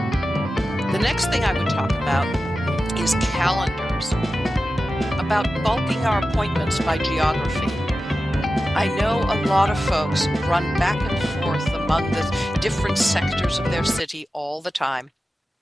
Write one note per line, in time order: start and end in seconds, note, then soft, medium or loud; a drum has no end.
0.00 0.55 C3 medium
0.00 0.32 G3 medium
0.00 0.12 F#4 medium
0.00 1.00 G4 medium
0.00 1.00 B4 medium
0.12 0.32 E2 loud
0.12 1.00 E4 medium
0.12 0.24 G4 medium
0.12 kick loud
0.12 floor tom medium
0.23 0.45 D5 medium
0.33 0.45 G2 medium
0.33 0.98 G3 medium
0.33 floor tom medium
0.33 mid tom medium
0.45 0.57 C5 medium
0.56 0.75 G2 loud
0.56 0.78 C3 medium
0.56 0.79 A4 medium
0.56 kick loud
0.56 snare medium
0.56 mid tom medium
0.69 floor tom medium
0.78 0.97 G2 medium
0.78 1.01 B2 medium
0.78 0.90 B4 medium
0.89 1.00 F#4 medium
0.89 mid tom medium
1.00 1.58 A#1 loud
1.00 2.34 A#2 medium
1.00 2.76 A4 medium
1.00 1.23 A#4 medium
1.00 kick loud
1.00 floor tom medium
1.23 1.36 D4 medium
1.23 1.35 F4 medium
1.34 2.79 F4 medium
1.34 1.57 A#4 medium
1.34 floor tom medium
1.46 2.77 A#3 medium
1.46 kick loud
1.56 1.85 G2 medium
1.56 1.66 D5 medium
1.56 floor tom medium
1.66 1.89 E5 medium
1.66 mid tom medium
1.89 2.08 D2 medium
1.89 2.77 D4 medium
1.89 2.01 D5 medium
1.89 kick loud
1.89 floor tom medium
2.01 2.24 C5 medium
2.12 2.21 F2 medium
2.12 2.76 F3 medium
2.12 floor tom medium
2.12 mid tom medium
2.23 2.34 A#4 medium
2.34 2.52 F2 medium
2.34 2.57 C3 medium
2.34 2.56 A4 medium
2.34 kick loud
2.34 snare medium
2.34 mid tom medium
2.45 floor tom medium
2.56 2.74 F2 medium
2.56 2.79 A#2 medium
2.56 2.67 A#4 medium
2.67 2.79 D5 medium
2.67 mid tom medium
2.78 3.34 A1 medium
2.78 3.24 A2 medium
2.78 3.01 A4 medium
2.78 3.65 C5 medium
2.78 kick loud
2.78 floor tom medium
3.01 3.66 E4 medium
3.01 3.12 B4 medium
3.12 3.34 A4 medium
3.12 floor tom medium
3.23 3.46 B2 medium
3.23 kick loud
3.23 snare medium
3.34 3.61 C2 medium
3.34 3.46 C5 medium
3.34 floor tom medium
3.44 3.68 C3 soft
3.44 3.66 G4 medium
3.44 mid tom medium
3.67 3.85 D2 medium
3.67 4.12 D3 medium
3.67 4.55 A3 soft
3.67 5.02 C4 medium
3.67 3.90 F#4 medium
3.67 3.78 A4 medium
3.67 kick loud
3.72 4.55 C5 medium
3.79 4.00 D5 medium
3.89 3.98 A1 medium
3.89 4.54 F#4 medium
3.89 kick medium
4.00 4.12 C5 medium
4.11 4.32 A1 medium
4.11 4.34 E3 medium
4.11 4.33 A4 medium
4.11 kick loud
4.11 mid tom medium
4.23 snare medium
4.33 4.54 B1 medium
4.33 4.56 D3 medium
4.33 4.45 B4 medium
4.33 floor tom medium
4.45 4.56 F#4 medium
4.45 snare medium
4.55 4.83 C2 medium
4.55 6.31 C3 medium
4.55 4.78 C5 medium
4.55 kick medium
4.55 floor tom medium
4.78 6.55 G3 medium
4.78 4.89 B4 medium
4.78 kick medium
4.78 floor tom medium
4.78 mid tom medium
4.89 5.16 C2 medium
4.89 5.11 G4 medium
4.89 floor tom medium
5.01 5.46 E4 medium
5.01 snare medium
5.12 5.22 D5 medium
5.12 floor tom medium
5.22 5.31 E2 medium
5.22 5.90 F#4 soft
5.22 5.44 B4 medium
5.44 5.72 E2 medium
5.44 6.11 E4 medium
5.44 5.56 E5 medium
5.44 kick loud
5.44 floor tom medium
5.44 mid tom medium
5.55 5.78 C5 medium
5.55 mid tom medium
5.67 6.31 B4 medium
5.67 kick medium
5.67 floor tom medium
5.76 6.04 C3 medium
5.76 5.89 D5 medium
5.76 floor tom medium
5.89 6.32 F#4 soft
5.89 6.12 E5 medium
5.89 snare medium
6.01 floor tom medium
6.10 6.29 B1 medium
6.10 6.31 E4 medium
6.10 6.22 F#5 medium
6.10 floor tom medium
6.22 6.33 E5 medium
6.33 6.68 E2 medium
6.33 7.87 C3 medium
6.33 6.55 C5 medium
6.33 kick loud
6.33 floor tom medium
6.55 7.91 G3 medium
6.55 6.67 B4 medium
6.55 floor tom medium
6.55 mid tom medium
6.67 6.94 C2 medium
6.67 6.89 A4 medium
6.67 floor tom medium
6.80 7.22 E4 medium
6.80 snare medium
6.89 7.00 B4 medium
6.89 floor tom medium
7.00 7.18 C2 medium
7.00 7.67 F#4 soft
7.00 7.22 C5 medium
7.22 7.41 C2 medium
7.22 7.87 E4 medium
7.22 7.34 G4 medium
7.22 kick medium
7.22 floor tom medium
7.22 mid tom medium
7.34 7.55 B4 medium
7.34 mid tom medium
7.45 7.88 B4 medium
7.45 kick medium
7.45 floor tom medium
7.55 7.74 C#2 medium
7.55 7.65 D5 medium
7.55 floor tom medium
7.65 7.87 F#4 medium
7.65 7.88 B4 medium
7.65 snare medium
7.78 floor tom medium
7.88 7.98 D2 medium
7.88 9.64 D3 medium
7.88 8.11 G3 medium
7.88 8.34 C4 soft
7.88 7.99 C5 medium
7.88 kick loud
7.88 floor tom medium
7.88 mid tom medium
7.92 8.58 G4 medium
7.92 9.02 A4 medium
7.99 8.10 B4 medium
8.10 8.38 D2 loud
8.10 9.90 G3 medium
8.10 8.33 C5 medium
8.10 floor tom medium
8.33 8.79 C4 medium
8.33 8.44 B4 medium
8.33 kick medium
8.33 floor tom medium
8.33 mid tom medium
8.44 8.72 D2 medium
8.44 8.66 G4 medium
8.44 floor tom medium
8.56 9.25 G4 medium
8.56 snare medium
8.67 8.77 D5 medium
8.67 floor tom medium
8.78 8.87 F#2 medium
8.78 9.45 C4 soft
8.78 8.99 B4 medium
8.99 9.27 G2 medium
8.99 9.65 C5 medium
8.99 9.09 D5 medium
8.99 kick medium
8.99 floor tom medium
8.99 mid tom medium
9.09 9.31 C5 medium
9.09 mid tom medium
9.22 10.35 G4 medium
9.22 kick medium
9.22 floor tom medium
9.32 9.61 D3 medium
9.32 9.43 D5 medium
9.32 floor tom medium
9.43 10.12 C4 medium
9.43 9.66 E5 medium
9.43 snare medium
9.56 floor tom medium
9.66 9.85 C2 medium
9.66 11.44 D3 medium
9.66 9.77 F#5 medium
9.66 floor tom medium
9.77 9.89 E5 medium
9.88 10.24 G2 loud
9.88 11.88 G3 medium
9.88 10.10 C5 medium
9.88 kick loud
9.88 floor tom medium
10.10 10.56 C4 medium
10.10 10.21 B4 medium
10.10 floor tom medium
10.10 mid tom medium
10.21 10.49 D2 medium
10.21 10.42 A4 medium
10.21 floor tom medium
10.34 11.00 G4 medium
10.34 snare medium
10.43 10.54 B4 medium
10.43 floor tom medium
10.54 10.73 D2 medium
10.54 11.22 C4 soft
10.54 10.75 C5 medium
10.75 10.96 D2 medium
10.75 10.88 G4 medium
10.75 kick loud
10.75 floor tom medium
10.75 mid tom medium
10.79 11.43 C5 medium
10.87 11.09 B4 medium
10.87 mid tom medium
11.00 12.34 G4 medium
11.00 kick medium
11.00 floor tom medium
11.09 11.29 A1 medium
11.09 11.20 D5 medium
11.09 floor tom medium
11.21 12.12 C4 medium
11.21 11.42 B4 medium
11.21 snare medium
11.34 floor tom medium
11.42 11.67 D3 medium
11.42 11.54 D3 medium
11.42 11.54 C5 medium
11.42 floor tom medium
11.42 mid tom medium
11.54 11.66 B4 medium
11.66 11.94 G1 loud
11.66 13.43 G2 medium
11.66 11.87 D5 medium
11.66 kick medium
11.66 floor tom medium
11.87 13.64 G3 medium
11.87 11.99 B4 medium
11.87 kick medium
11.87 floor tom medium
11.87 mid tom medium
11.98 12.26 G1 medium
11.98 12.21 G4 medium
11.98 floor tom medium
12.12 12.54 D4 medium
12.12 snare medium
12.21 12.32 D5 medium
12.21 floor tom medium
12.32 12.41 B1 medium
12.32 12.99 F#4 soft
12.32 12.55 B4 medium
12.55 12.82 B1 medium
12.55 12.67 C4 medium
12.55 12.66 D5 medium
12.55 kick medium
12.55 floor tom medium
12.55 mid tom medium
12.66 13.21 D4 soft
12.66 12.88 B4 medium
12.66 mid tom medium
12.78 13.42 B4 medium
12.78 kick medium
12.78 floor tom medium
12.88 13.15 G2 medium
12.88 13.00 D5 medium
12.88 floor tom medium
13.00 13.42 F#4 medium
13.00 13.22 E5 medium
13.00 snare medium
13.11 floor tom medium
13.21 13.40 F#1 medium
13.21 13.32 C4 soft
13.21 13.32 F#5 medium
13.21 floor tom medium
13.32 13.43 D4 soft
13.32 13.43 E5 medium
13.43 13.80 B1 medium
13.43 14.00 G2 medium
13.43 13.66 D5 medium
13.43 kick loud
13.43 floor tom medium
13.64 14.00 G3 medium
13.64 13.76 B4 medium
13.64 floor tom medium
13.64 mid tom medium
13.76 14.00 G1 medium
13.76 13.99 A4 medium
13.76 floor tom medium
13.89 14.00 D4 medium
13.89 snare medium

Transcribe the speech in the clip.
The next thing I would talk about is calendars, about bulking our appointments by geography. I know a lot of folks run back and forth among the different sectors of their city all the time.